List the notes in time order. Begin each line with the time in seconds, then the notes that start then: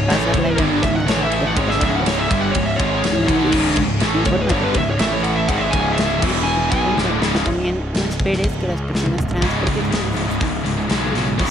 Already playing: C#4 G#4 C#5 D#5
0.08 A1 A2 E3 A3, snare, ride
0.32 C#1 C#2 G#2, kick, ride
0.55 G1 G2 D3 G3, kick, ride
0.81 C#1 C#2 G#2 E5, kick, ride
0.95 F#5
1.06 A1 A2 E3 A3 E4 B4 C#5, snare, ride
1.23 E5
1.32 E5, ride
1.46 F#5
1.55 G#1 G#2 D#3 G#3 C#4 G#4 C#5 D#5, kick, ride
1.70 E5, snare
1.80 C#1 C#2 G#2 C#3 E5, kick, ride
1.95 F#5
2.06 C#5, snare, ride
2.19 E5
2.29 G1 G2 D3 G3 E5, kick, ride
2.41 F#5
2.51 C#2 G#2 C#5, kick, ride
2.55 C#1
2.65 E5
2.76 G#1 G#2 D#3 G#3 C#5, kick, ride
3.03 C#1 C#2 G#2, snare, ride
3.28 B1 B2 F#3 B3, kick, ride
3.52 C#1 C#2 G#2 C#3, kick, crash
3.76 C#1 C#2 G#2, kick, ride
4.00 A1 A2 E3 A3, snare, ride
4.25 C#1 C#2 G#2 C#5, kick, ride
4.42 B4
4.49 G1 G2 D3 G3 C#5, kick, ride
4.64 B4
4.74 C#1 C#2 G#2 E5, kick, ride
4.90 C#5
4.98 A1 A2 E3 A3 E4 B4 E5, snare, ride
5.13 C#5
5.23 F#5, ride
5.35 E5
5.47 G#1 G#2 D#3 G#3 C#4 G#4 D#5 F#5, kick, ride
5.57 E5
5.71 C#1 C#2 G#2 C#3 G#5, kick, ride
5.92 E5
5.98 snare, ride
6.21 E1 E2 B2 E3 E4 B4 F#5, kick, crash
6.43 G#5
6.71 B1 B2 F#3 B3 C#4 G#4 D#5 G#5, kick, ride
6.95 D1 D2 A2 D3, snare
7.19 C#1 C#2 G#2 C#3, snare
7.35 snare
7.46 C#1, kick, crash
7.94 C#1, snare, crash
8.10 snare
8.19 C#1, kick
8.33 snare
8.44 C#1, kick, crash
8.69 C#2
8.93 C#2, snare
9.06 high tom
9.18 C#1, mid tom
9.31 floor tom
9.41 C#1 C#2 G#2 C#3 G#3 E4, kick, open hi-hat
9.66 C#1 C#2 G#2, kick, open hi-hat
9.78 C#2 G#2
9.90 C#1 C#2 G#2, snare, open hi-hat
10.14 C#1 C#2 G#2, open hi-hat
10.28 C#2 G#2
10.40 C#1 C#2 G#2, kick, open hi-hat
10.63 C#1 C#2 G#2, open hi-hat
10.77 C#2 G#2
10.88 B1 C#2 G#2 C#3, snare, open hi-hat
11.13 B1 C#2 G#2 C#3, snare, open hi-hat
11.26 C#2 G#2
11.38 C#1 C#2 G#2 C#3 G#3 E4, kick, open hi-hat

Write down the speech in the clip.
pasarla ella misma, o sea, deja de pasar el oso y infórmate por tu cuenta. Infórmate por tu cuenta, porque también no esperes que las personas trans, porque es bien desgastante. Sí, Es